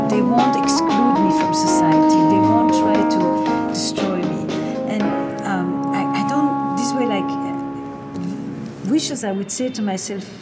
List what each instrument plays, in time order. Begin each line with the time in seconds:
Already playing: analog synth bass C#2, tine electric piano E3 G#3 C#4, bass clarinet A3
0.12 grand piano B3, bass clarinet B3, closed hi-hat
0.37 tine electric piano E3 G#3 C#4, grand piano C#4, bass clarinet C#4, snare, closed hi-hat
0.63 analog synth bass C#2, grand piano C#4, kick, closed hi-hat
0.77 bass clarinet E4
0.89 bass clarinet C#4, snare, closed hi-hat
1.01 tine electric piano E3 G#3 C#4
1.15 bass clarinet D#4, grand piano E4, snare, closed hi-hat
1.40 analog synth bass G#1, grand piano D#4, kick, closed hi-hat
1.65 tine electric piano G#3 A#3 C4, grand piano F4, snare, closed hi-hat
1.92 analog synth bass F1, grand piano D#4, kick, closed hi-hat
2.17 tine electric piano G#3 A#3 C4, closed hi-hat
2.43 grand piano D4, closed hi-hat
2.69 analog synth bass G#1, grand piano C4, kick, closed hi-hat
2.81 tine electric piano G#3 A#3 C4
2.94 analog synth bass G#1, grand piano A#3, kick, closed hi-hat
3.20 analog synth bass G#1, grand piano C4, kick, closed hi-hat
3.45 analog synth bass G#1, tine electric piano G#3 A#3 C4, grand piano A#3, kick, closed hi-hat
3.72 closed hi-hat
3.97 tine electric piano G#3 A#3 C4, grand piano D4, snare, closed hi-hat
4.23 analog synth bass D#2, grand piano D#4, kick, snare, closed hi-hat
4.49 grand piano D#4, snare, closed hi-hat
4.61 tine electric piano G#3 A#3 C4
4.74 grand piano C4, closed hi-hat
4.96 tine electric piano E3 G#3
5.00 analog synth bass C#2, grand piano C#4, bass clarinet C#4, tine electric piano C#4, kick, floor tom, china
5.04 grand piano E4
5.08 grand piano G#4
5.13 grand piano C#5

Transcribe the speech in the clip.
They won't exclude me from society. They won't try to destroy me. And um, I, I, don't, this way, like, wishes I would say to myself